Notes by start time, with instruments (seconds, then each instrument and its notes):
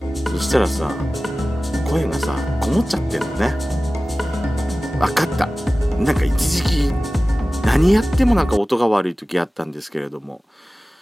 Already playing: fm bass C#2, analog synth pad C#3 G#3 B3 E4
0.01 kalimba E4
0.15 fm bass C#2, shaker
0.26 cross-stick, mid tom, shaker
0.40 kalimba G#3, shaker
0.51 fm bass C#2, kalimba C#4
0.65 kalimba E4, shaker
0.75 mid tom, shaker
0.89 kalimba C#4, shaker
1.00 fm bass C#2, kalimba C#4, mid tom
1.14 kalimba G#4, shaker
1.24 cross-stick, mid tom, shaker
1.38 fm bass C#2, kalimba G#3, mid tom, shaker
1.63 shaker
1.73 fm bass C#2, kalimba C#4, mid tom, shaker
1.88 kalimba G#4, shaker
1.98 kalimba E4
2.12 fm bass C#2, kalimba C#4, shaker
2.23 cross-stick, mid tom, shaker
2.37 kalimba C#4, shaker
2.47 fm bass C#2, mid tom
2.62 kalimba C#4, shaker
2.72 kalimba B3, mid tom, shaker
2.86 shaker
2.96 fm bass C#2, kalimba E4, mid tom
3.11 kalimba F#4, shaker
3.21 kalimba C#4, cross-stick, mid tom, shaker
3.35 fm bass C#2, shaker
3.46 kalimba C#4
3.60 shaker
3.70 fm bass C#2, mid tom, shaker
3.84 shaker
3.95 kalimba E4
4.09 fm bass C#2, shaker
4.20 cross-stick, mid tom, shaker
4.33 kalimba G#3, shaker
4.44 fm bass C#2, kalimba C#4, mid tom
4.58 kalimba E4, shaker
4.69 mid tom, shaker
4.82 kalimba C#4, shaker
4.93 fm bass C#2, kalimba C#4, mid tom
5.07 kalimba G#4, shaker
5.18 cross-stick, mid tom, shaker
5.32 fm bass C#2, kalimba G#3, mid tom, shaker
5.57 shaker
5.67 fm bass C#2, kalimba C#4, analog synth pad F#4, kick, mid tom, shaker
5.81 kalimba G#4, shaker
5.92 kalimba E4, mid tom
6.06 fm bass C#2, kalimba C#4, shaker
6.16 kick, mid tom, shaker
6.30 kalimba C#4, shaker
6.41 fm bass C#2, mid tom
6.55 kalimba C#4, shaker
6.65 kalimba C#4, kick, mid tom, shaker
6.80 kalimba G#4, shaker
6.90 fm bass C#2, kalimba E4, mid tom
7.04 kalimba C#4, shaker
7.14 kick, mid tom, shaker
7.29 fm bass C#2, kalimba C#4, shaker
7.39 mid tom
7.53 kalimba C#4, shaker
7.64 fm bass C#2, kalimba C#4, kick, mid tom, shaker
7.78 kalimba G#4, shaker
7.88 kalimba E4, mid tom
8.02 fm bass C#2, kalimba C#4, shaker
8.13 kick, mid tom, shaker
8.27 kalimba C#4, shaker
8.37 fm bass C#2, mid tom
8.52 kalimba C#4, shaker